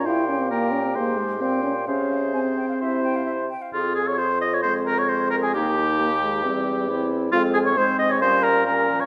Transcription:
<<
  \new Staff \with { instrumentName = "Flute" } { \time 4/4 \key f \minor \tempo 4 = 133 g''4 g''2 g''4 | f''4 aes''8 g''16 f''16 e''8 g''16 f''16 e''8 g''16 f''16 | f'8 aes'16 des''16 c''8 ees''16 des''16 c''8 bes'16 des''16 c''8 bes'16 aes'16 | g'2.~ g'8 r8 |
f'8 aes'16 des''16 c''8 ees''16 des''16 c''8 bes'8 bes'8. des''16 | }
  \new Staff \with { instrumentName = "Oboe" } { \time 4/4 \key f \minor c''4 bes'4 c''4 c''4 | c''2 c''4. r8 | f'8 aes'16 des''16 c''8 ees''16 des''16 c''8 bes'16 des''16 c''8 bes'16 aes'16 | g'2.~ g'8 r8 |
f'8 aes'16 des''16 c''8 ees''16 des''16 c''8 bes'8 bes'8. des''16 | }
  \new Staff \with { instrumentName = "Clarinet" } { \time 4/4 \key f \minor g'1 | aes'2 e'4. r8 | aes'4 f'4 c'2 | ees'8 ees'4. c'4 e'4 |
c'4 c'4 des'4 des'4 | }
  \new Staff \with { instrumentName = "French horn" } { \time 4/4 \key f \minor e'8 des'16 c'16 bes8 des'16 c'16 bes8 aes8 c'8 des'8 | des'4 c'2~ c'8 r8 | c'2 aes2 | bes4 bes8 aes8 g4 c'4 |
aes4 aes4 g4 g8 f8 | }
  \new Staff \with { instrumentName = "Bassoon" } { \clef bass \time 4/4 \key f \minor bes,2 aes,4 bes,4 | c2 c4. r8 | f,1 | ees,2 e,2 |
f,4 aes,4 bes,2 | }
>>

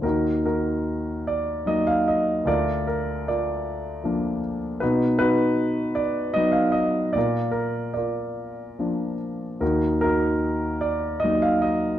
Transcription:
<<
  \new Staff \with { instrumentName = "Grand piano" } { \time 3/4 \key ees \minor \tempo 4 = 75 << { bes'8 bes'4 d''8 ees''16 f''16 ees''8 | d''8 bes'8 d''4. r8 | b'8 b'4 d''8 dis''16 f''16 dis''8 | d''8 bes'8 d''4. r8 |
bes'8 bes'4 d''8 ees''16 f''16 ees''8 | } \\ { <ees' ges'>8 <ees' ges'>4. r4 | <f' bes'>4 <f' bes'>4. r8 | <dis' fis'>8 <dis' fis'>4. r4 | <f' bes'>4 <f' bes'>4. r8 |
<ees' ges'>8 <ees' ges'>4. r4 | } >> }
  \new Staff \with { instrumentName = "Grand piano" } { \clef bass \time 3/4 \key ees \minor ees,2 <ges bes ees'>4 | d,2 <f bes d'>4 | b,2 <fis b dis'>4 | bes,2 <f bes d'>4 |
ees,2 <ges bes ees'>4 | }
>>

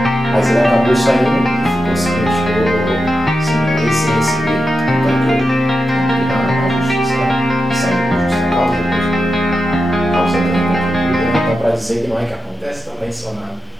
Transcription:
\new Staff \with { instrumentName = "Clean electric guitar" } { \time 4/4 \key c \phrygian \tempo 4 = 149 <c bes c' g'>8 bes8 c'8 g'8 bes8 c'8 bes8 c'8 | <f, aes'>8 aes8 c'8 aes'8 aes8 c'8 aes8 c'8 | <ees g'>8 bes8 des'16 ees'16 g'8 bes8 ees'8 bes8 ees'8 | c8 bes8 f'16 g'16 c'8 bes8 c'8 bes8 c'8 |
c8 bes8 g'8 c'8 bes8 c'8 bes8 c'8 | f,8 aes8 aes'8 c'8 aes8 c'8 aes8 c'8 | f,8 aes8 aes'8 c'8 aes8 c'8 aes8 c'8 | <aes, ees aes c' ees' aes'>8 r2. r8 | }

